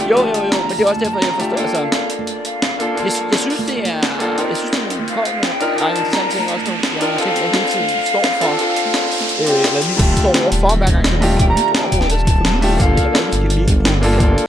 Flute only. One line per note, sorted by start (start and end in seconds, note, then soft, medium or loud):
0.00 0.14 G5 medium
0.16 0.53 A5 loud
0.51 0.80 A#5 loud
0.78 1.15 A5 loud
1.13 1.41 A#5 loud
1.39 1.58 A5 medium
1.57 1.85 G5 loud
1.83 2.11 F5 medium
2.10 2.27 D#5 medium
2.27 2.46 D5 medium
2.45 3.15 F5 medium
4.38 4.70 D5 medium
4.73 5.05 D#5 medium
5.08 5.44 F5 loud
5.43 5.80 G5 loud
5.78 6.15 A5 loud
6.13 6.41 A#5 loud
6.39 7.02 A5 loud
7.01 7.20 G5 loud
7.18 9.64 F5 loud
10.52 10.68 D5 medium
10.69 11.36 D#5 loud
11.39 11.48 G5 loud
11.48 11.73 A#5 loud
11.74 11.85 A5 loud
11.83 12.11 G5 loud
12.09 12.81 A5 loud
12.80 13.15 F5 medium